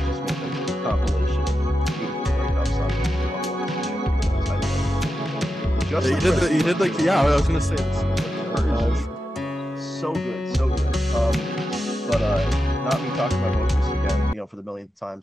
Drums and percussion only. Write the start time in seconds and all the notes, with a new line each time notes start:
0.28 snare, closed hi-hat, shaker
0.52 snare
0.68 closed hi-hat
0.90 kick
1.07 kick, closed hi-hat
1.47 closed hi-hat
1.86 snare, closed hi-hat, shaker
2.26 kick, closed hi-hat
2.48 kick
2.66 closed hi-hat
2.90 snare
3.05 snare, closed hi-hat
3.43 closed hi-hat, shaker
3.68 snare
3.83 closed hi-hat
4.06 kick
4.22 kick, closed hi-hat
4.46 closed hi-hat
4.62 open hi-hat
5.01 snare, closed hi-hat, shaker
5.26 snare
5.41 snare, closed hi-hat
5.64 kick
5.81 snare, closed hi-hat
6.04 closed hi-hat
6.20 open hi-hat
6.59 snare, closed hi-hat, shaker
6.83 snare
6.99 closed hi-hat
7.22 kick
7.38 kick, closed hi-hat
7.77 closed hi-hat
8.17 snare, closed hi-hat, shaker
8.57 kick, closed hi-hat
8.80 kick
10.54 kick, closed hi-hat
10.77 closed hi-hat
10.94 open hi-hat
11.33 snare, closed hi-hat, shaker
11.58 snare
11.73 open hi-hat
12.12 snare, closed hi-hat
12.36 snare
12.52 snare, closed hi-hat
12.91 snare, closed hi-hat, shaker
13.15 snare
13.31 closed hi-hat
13.53 kick
13.69 kick, closed hi-hat
14.09 closed hi-hat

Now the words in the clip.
just make a compilation of beautiful breakups on two on ones and shit that he does. I love it. Just Yeah, like you did. Brett The, you did like too. yeah. I was gonna say the Seabrook uh, Her- he- so good, so good. Um, but uh, not me talking about Boqvist again, you know, for the millionth time.